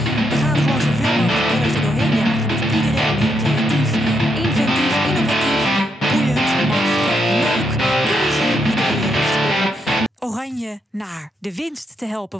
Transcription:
0.06 D2 A2
0.18 D2 A2
0.31 D2 A2
0.56 D2 A2
0.68 D2 A2
0.80 D2 A2
1.04 A#2 F3 A#3
1.17 A#2 F3
1.29 D2 A2 D3
1.53 D2 A2
1.65 D2 A2
1.76 D2 A2
2.00 D2 A2
2.12 D2 A2
2.26 D2 A2
2.50 D2 A2
2.62 D2 A2
2.73 D2 A2
2.97 D2 A2 D3
3.09 D2 A2
3.21 D2 A2
3.45 D2 A2
3.57 D2 A2
3.70 D2 A2
3.93 D2 A2
4.06 D2 A2
4.20 D2 A2
4.45 D2 A2
4.56 D2 A2
4.68 F2 C3 F3
4.92 G2 D3 G3
5.05 G2 D3
5.17 D2 A2
5.28 D2 A2 D3
5.64 C3 G3
5.77 muted distorted electric guitar stroke
6.02 D2 A2
6.13 D2 A2
6.36 F2 C3 F3
6.59 D2 A2
6.72 G2 D3 G3
7.07 A#2 F3 A#3
7.44 G2 D3
7.56 D2 A2
7.79 C3 G3 C4
8.04 D2 A2 D3
8.41 A#2 F3
8.54 D2 A2
8.66 D2 A2
8.77 F2 C3
8.90 D2 A2
9.03 D2 A2
9.14 D2 A2 D3
9.50 C3 G3
9.63 muted distorted electric guitar stroke
9.87 D2 A2
9.99 D2 A2

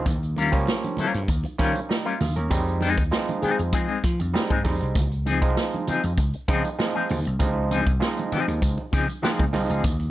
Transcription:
0.06 D#2, kick, closed hi-hat, muted conga, low conga
0.23 closed hi-hat
0.36 G3 C#4 F4 A#4, closed hi-hat, high conga
0.52 C#2 F3 G3 A#3 C#4, kick, closed hi-hat
0.67 snare, muted conga
0.83 muted clean electric guitar stroke, closed hi-hat, muted conga, high conga
0.97 G3 C#4 F4 A#4, muted slap bass stroke, closed hi-hat, low conga
1.14 G2, closed hi-hat
1.28 D#2, muted clean electric guitar stroke, kick, closed hi-hat, muted conga
1.44 muted clean electric guitar stroke, closed hi-hat, muted conga
1.58 D#3 F3 G3 A#3 C#4 F4 A#4, kick, snare, closed hi-hat
1.75 muted clean electric guitar stroke, closed hi-hat, high conga
1.89 G3 D#4, muted clean electric guitar stroke, snare
2.05 G3 C#4 F4 A#4, closed hi-hat
2.20 D#2, muted clean electric guitar stroke, snare, open hi-hat, high conga, low conga
2.36 D#2 C#4 A#4, muted clean electric guitar stroke, closed hi-hat
2.50 F2 G3 G#3 C4 D#4, kick, closed hi-hat, muted conga, low conga
2.67 closed hi-hat
2.80 G#3 C4 D#4 G#4, closed hi-hat, high conga
2.98 D#2, kick, closed hi-hat
3.11 F3 G#3 C4 D#4, snare, muted conga
3.28 muted clean electric guitar stroke, closed hi-hat, muted conga, high conga
3.42 G#3 C4 D#4 G#4, muted slap bass stroke, closed hi-hat, low conga
3.58 F2, muted clean electric guitar stroke, closed hi-hat
3.73 F3 G#3 C4 D#4 G#4, kick, closed hi-hat, muted conga
3.89 muted conga
4.04 F3, kick, snare, closed hi-hat
4.19 F2, muted clean electric guitar stroke, closed hi-hat, high conga
4.34 G3 G#3 C4 D#4, muted clean electric guitar stroke, snare
4.50 G#2 G#3 C4 D#4 G#4, kick, closed hi-hat, muted conga
4.64 F2 G3 G#3 C4 D#4, muted clean electric guitar stroke, kick, snare, open hi-hat, high conga, low conga
4.80 C2, muted clean electric guitar stroke, closed hi-hat
4.95 C#2, kick, closed hi-hat, muted conga, low conga
5.12 closed hi-hat
5.25 F3 C4 D#4 G#4, closed hi-hat, high conga
5.42 C2 F3 G#3 C4 D#4, kick, closed hi-hat
5.57 snare, muted conga
5.72 muted clean electric guitar stroke, closed hi-hat, high conga
5.87 F3 C4 D#4 G#4, muted slap bass stroke, closed hi-hat, low conga
6.03 F2, closed hi-hat
6.17 C#2, muted clean electric guitar stroke, kick, closed hi-hat, muted conga
6.33 muted clean electric guitar stroke, closed hi-hat
6.48 C#3 F3 G#3 C4 D#4 G#4, kick, snare, closed hi-hat
6.64 muted clean electric guitar stroke, closed hi-hat, high conga
6.79 F3 G#3 C4 D#4, muted clean electric guitar stroke, snare, muted conga
6.95 F3 C4 D#4 G#4
7.09 D#2, muted clean electric guitar stroke, open hi-hat, high conga, low conga
7.25 C2, muted clean electric guitar stroke, closed hi-hat
7.39 C#2 F3 G#3 C4 D#4, kick, closed hi-hat, low conga
7.70 F3 C4 D#4 G#4, closed hi-hat, high conga
7.86 C2, kick, closed hi-hat
8.00 F3 G#3 C4 C#4, snare, muted conga
8.07 D#4
8.17 muted clean electric guitar stroke, closed hi-hat, muted conga, high conga
8.31 F3 C4 D#4 G#4, muted slap bass stroke, closed hi-hat, low conga
8.47 D#2, muted clean electric guitar stroke, closed hi-hat
8.61 C#2, muted clean electric guitar stroke, kick, closed hi-hat, muted conga
8.78 muted clean electric guitar stroke, muted conga
8.92 C#3 F3 C4 D#4 G#4, kick, snare, closed hi-hat
9.08 muted clean electric guitar stroke, closed hi-hat, high conga
9.22 F3 G#3 C4 D#4 G#4, snare, muted conga
9.39 C#2, kick, closed hi-hat
9.53 C2 F3 G#3 C4 D#4, muted clean electric guitar stroke, snare, open hi-hat, high conga, low conga
9.69 C#2 F3 C4 D#4 G#4, closed hi-hat
9.84 D#2, kick, closed hi-hat, muted conga, low conga
10.00 closed hi-hat, muted conga

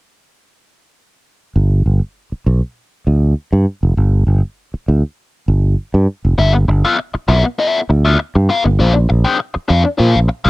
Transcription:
1.56 G1
1.86 G1
2.32 muted fingered electric bass stroke
2.46 B1
3.07 D2
3.53 G2
3.83 F1
3.97 G1
4.27 G1
4.74 muted fingered electric bass stroke
4.88 D2
5.48 G1
5.94 G2
6.25 F1
6.38 G1 B3 F4 A4 E5
6.54 muted overdriven electric guitar stroke
6.68 G1, muted overdriven electric guitar stroke
6.85 B3 F4 A4 F5
6.98 muted overdriven electric guitar stroke
7.14 muted overdriven electric guitar stroke, muted fingered electric bass stroke
7.28 B1 B3 F4 A4 E5
7.44 muted overdriven electric guitar stroke
7.58 B3 F4 A4 E5
7.89 D2, muted overdriven electric guitar stroke
8.05 B3 F4 A4 E5
8.19 muted overdriven electric guitar stroke
8.35 G2, muted overdriven electric guitar stroke
8.49 B3 F4 A4 F5
8.65 G1, muted overdriven electric guitar stroke
8.79 A#1 D4 G#4 C5 F5
8.94 muted overdriven electric guitar stroke
9.09 A#1, muted overdriven electric guitar stroke
9.24 D4 G#4 C5 G5
9.39 muted overdriven electric guitar stroke
9.54 muted overdriven electric guitar stroke, muted fingered electric bass stroke
9.68 F2 D4 G#4 C5 F5
9.84 muted overdriven electric guitar stroke
9.98 A#2 D4 G#4 C5 F5
10.16 A#1
10.28 muted overdriven electric guitar stroke
10.44 C2 D4 G#4 C5 F5

